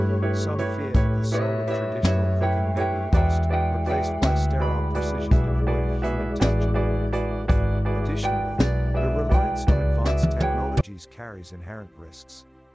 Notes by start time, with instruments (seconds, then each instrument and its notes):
Already playing: fingered electric bass G2, tonewheel organ A3 G4 C#5, upright piano E4 G4 B4 C#5
0.22 upright piano E4 G4 B4 C#5
0.58 upright piano E4 G4 B4 C#5, closed hi-hat
0.94 fingered electric bass A2, upright piano E4 G4 B4 C#5, kick, closed hi-hat
1.31 upright piano E4 G4 B4 C#5, clean electric guitar C#5 E5
1.67 upright piano E4 G4 B4 E5, clean electric guitar C#5, closed hi-hat
1.71 clean electric guitar E5
2.03 fingered electric bass F#2, upright piano E4 G4 B4 C#5, clean electric guitar C#5 E5, snare, closed hi-hat
2.41 upright piano E4 G4 B4 C#5, clean electric guitar E5 G5
2.76 upright piano E4 G4 B4 C#5, clean electric guitar E5, closed hi-hat
2.81 clean electric guitar G5
3.12 fingered electric bass E2, tonewheel organ G#3 E4 D5, upright piano F#4 G#4 B4 D5, kick, closed hi-hat
3.16 clean electric guitar E5 G5
3.49 upright piano F#4 G#4 B4 D5, clean electric guitar E5
3.54 clean electric guitar G5
3.86 upright piano F#4 G#4 B4 D5, clean electric guitar E5, closed hi-hat
3.90 clean electric guitar G5
4.22 fingered electric bass D2, upright piano F#4 G#4 B4 E5, clean electric guitar E5 G5, snare, closed hi-hat
4.60 upright piano F#4 G#4 B4 D5, clean electric guitar B5
4.95 upright piano F#4 G#4 B4 D5, closed hi-hat
5.31 fingered electric bass B1, upright piano F#4 G#4 B4 E5, kick, closed hi-hat
5.67 upright piano F#4 G#4 B4 D5
6.02 upright piano F#4 G#4 B4 E5, closed hi-hat
6.40 fingered electric bass A1, upright piano F#4 G#4 B4 D5, snare, closed hi-hat
6.74 upright piano F#4 G#4 B4 D5
7.13 upright piano F#4 G#4 B4 D5, closed hi-hat
7.48 fingered electric bass G#1, tonewheel organ G#3 E4 D5, upright piano F#4 G#4 B4 D5, kick, closed hi-hat
7.85 upright piano F#4 G#4 B4 D5
8.23 upright piano F#4 G#4 B4 D5, clean electric guitar G5, closed hi-hat
8.58 fingered electric bass B1, upright piano F#4 G#4 B4 D5, clean electric guitar D5, snare, closed hi-hat
8.94 upright piano F#4 G#4 B4 D5, clean electric guitar E5
9.29 upright piano F#4 G#4 B4 D5, kick, closed hi-hat
9.34 clean electric guitar G5
9.67 fingered electric bass C#2, upright piano F#4 G#4 B4 D5, clean electric guitar D5, kick, high tom
10.04 upright piano F#4 G#4 B4 D5, clean electric guitar E5, snare
10.23 mid tom
10.40 upright piano F#4 G#4 B4 C#5, clean electric guitar G5, mid tom
10.77 fingered electric bass D2, upright piano F#4 G#4 B4 D5, mid tom